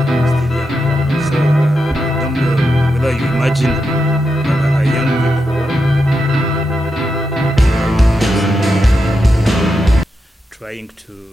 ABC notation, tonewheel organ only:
X:1
M:4/4
L:1/8
Q:"Swing" 1/4=96
K:Ador
V:1 name="Tonewheel organ"
[EGB^d] [EGBe] [EGBe] [EGBd] [EGBd] [EGBg] [EGBe] [EGBe] | [EGBg] [EGBe] [EGBe] [EGBe] [EGBe] [EGB^d] [EGBe] [EGBe] | [EGBf] [EGB^d] [EGBg] [EGBe] [EGBe] [EGBe] [EGBe] [EGBe] | [EAce] [EAc^d] [EAcf] [EAce] [EAce] [EAce] [EAcd] [EAce] |]